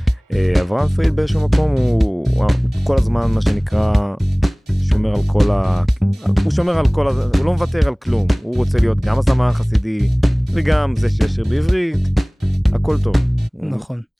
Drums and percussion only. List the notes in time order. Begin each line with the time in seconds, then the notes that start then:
0.07 kick, closed hi-hat
0.32 open hi-hat
0.44 closed hi-hat
0.55 kick, snare, clap, closed hi-hat
0.78 open hi-hat
0.92 closed hi-hat
1.04 kick, closed hi-hat
1.28 open hi-hat
1.40 closed hi-hat
1.52 kick, snare, clap, closed hi-hat
1.76 open hi-hat
1.88 closed hi-hat
2.00 kick, closed hi-hat
2.25 open hi-hat
2.38 closed hi-hat
2.49 kick, snare, clap, closed hi-hat
2.72 open hi-hat
2.86 closed hi-hat
2.98 kick, closed hi-hat
3.22 open hi-hat
3.33 closed hi-hat
3.46 kick, snare, clap, closed hi-hat
3.70 open hi-hat
3.83 closed hi-hat
3.95 kick, closed hi-hat
4.20 open hi-hat
4.32 closed hi-hat
4.43 kick, snare, clap, closed hi-hat
4.66 open hi-hat
4.80 closed hi-hat
4.91 kick, closed hi-hat
5.15 open hi-hat
5.27 closed hi-hat
5.40 kick, snare, clap, closed hi-hat
5.64 open hi-hat
5.76 closed hi-hat
5.88 kick, closed hi-hat
6.13 open hi-hat
6.26 closed hi-hat
6.37 kick, snare, clap, closed hi-hat
6.60 open hi-hat
6.74 closed hi-hat
6.85 kick, closed hi-hat
7.09 open hi-hat
7.21 closed hi-hat
7.33 kick, snare, clap, closed hi-hat
7.57 open hi-hat
7.69 closed hi-hat
7.82 kick, closed hi-hat
8.06 open hi-hat
8.19 closed hi-hat
8.29 kick, snare, clap, closed hi-hat
8.53 open hi-hat
8.66 closed hi-hat
8.78 kick, closed hi-hat
9.03 open hi-hat
9.14 closed hi-hat
9.27 kick, snare, clap, closed hi-hat
9.50 open hi-hat
9.63 closed hi-hat
9.74 kick, closed hi-hat
9.99 open hi-hat
10.12 closed hi-hat
10.23 kick, snare, clap, closed hi-hat
10.46 open hi-hat
10.60 closed hi-hat
10.71 kick, closed hi-hat
10.96 open hi-hat
11.08 closed hi-hat
11.21 kick, snare, clap, closed hi-hat
11.44 open hi-hat
11.56 closed hi-hat
11.69 kick, closed hi-hat
11.93 open hi-hat
12.06 closed hi-hat
12.17 kick, snare, clap, closed hi-hat
12.40 open hi-hat
12.54 closed hi-hat
12.65 kick, closed hi-hat
12.89 open hi-hat
13.01 closed hi-hat
13.14 kick, snare, clap, closed hi-hat
13.38 open hi-hat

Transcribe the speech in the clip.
אה, אברהם פריד באיזשהו מקום הוא, הוא כל הזמן מה שנקרא שומר על כל ה... הוא שומר על כל ה... הוא לא מוותר על כלום הוא רוצה להיות גם הזמר החסידי וגם זה שישיר בעברית הכל טוב. נכון.